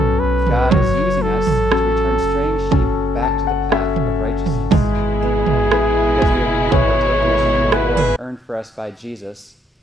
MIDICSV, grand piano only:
0, 0, Header, 1, 2, 480
1, 0, Start_track
1, 0, Tempo, 1000000
1, 348, Time_signature, 4, 2, 24, 8
1, 3919, End_track
2, 0, Start_track
2, 0, Title_t, "Grand piano"
2, 0, Program_c, 0, 0
2, 0, Control_c, 0, 64, 127
2, 0, Note_on_c, 0, 47, 57
2, 0, Note_on_c, 0, 54, 42
2, 0, Note_on_c, 0, 59, 37
2, 0, Note_on_c, 0, 61, 44
2, 328, Note_off_c, 0, 47, 0
2, 333, Note_off_c, 0, 59, 0
2, 334, Note_off_c, 0, 54, 0
2, 334, Note_off_c, 0, 61, 0
2, 351, Note_on_c, 0, 54, 60
2, 354, Control_c, 0, 64, 0
2, 440, Control_c, 0, 64, 127
2, 824, Note_on_c, 0, 61, 40
2, 825, Note_on_c, 0, 66, 40
2, 827, Note_on_c, 0, 69, 49
2, 1291, Note_off_c, 0, 61, 0
2, 1292, Note_off_c, 0, 66, 0
2, 1293, Note_off_c, 0, 69, 0
2, 1307, Note_on_c, 0, 61, 42
2, 1310, Note_on_c, 0, 66, 36
2, 1312, Note_on_c, 0, 69, 43
2, 1549, Note_on_c, 0, 81, 57
2, 1660, Note_off_c, 0, 81, 0
2, 1666, Note_on_c, 0, 78, 49
2, 1773, Note_off_c, 0, 61, 0
2, 1774, Note_off_c, 0, 66, 0
2, 1775, Note_off_c, 0, 69, 0
2, 1778, Note_off_c, 0, 78, 0
2, 1785, Note_on_c, 0, 61, 45
2, 1786, Note_on_c, 0, 76, 62
2, 1787, Note_on_c, 0, 66, 41
2, 1790, Note_on_c, 0, 69, 51
2, 2247, Note_off_c, 0, 76, 0
2, 2250, Note_off_c, 0, 54, 0
2, 2252, Note_off_c, 0, 61, 0
2, 2253, Note_off_c, 0, 66, 0
2, 2254, Note_off_c, 0, 69, 0
2, 2266, Note_on_c, 0, 56, 59
2, 2274, Control_c, 0, 64, 0
2, 2362, Control_c, 0, 64, 127
2, 2749, Note_on_c, 0, 64, 47
2, 2750, Note_on_c, 0, 68, 45
2, 2753, Note_on_c, 0, 71, 51
2, 3214, Note_off_c, 0, 64, 0
2, 3214, Note_off_c, 0, 68, 0
2, 3216, Note_off_c, 0, 71, 0
2, 3229, Note_on_c, 0, 68, 44
2, 3230, Note_on_c, 0, 64, 49
2, 3232, Note_on_c, 0, 71, 53
2, 3694, Note_off_c, 0, 64, 0
2, 3694, Note_off_c, 0, 68, 0
2, 3695, Note_off_c, 0, 71, 0
2, 3710, Note_on_c, 0, 64, 46
2, 3711, Note_on_c, 0, 68, 45
2, 3712, Note_on_c, 0, 71, 50
2, 3919, Note_off_c, 0, 56, 0
2, 3919, Note_off_c, 0, 64, 0
2, 3919, Note_off_c, 0, 68, 0
2, 3919, Note_off_c, 0, 71, 0
2, 3919, End_track
0, 0, End_of_file